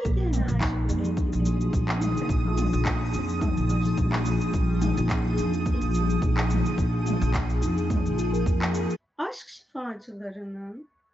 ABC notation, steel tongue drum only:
X:1
M:4/4
L:1/16
Q:"Swing 16ths" 1/4=107
K:Bbmix
V:1 name="Steel tongue drum"
B,4 E2 B, F, D2 B,4 E2 | B, F, D2 B,4 E2 B, F, D2 B,2- | B,2 E2 B, F, D2 B,4 E2 B, F, | D2 B,4 E2 B, F, F B z2 F z |]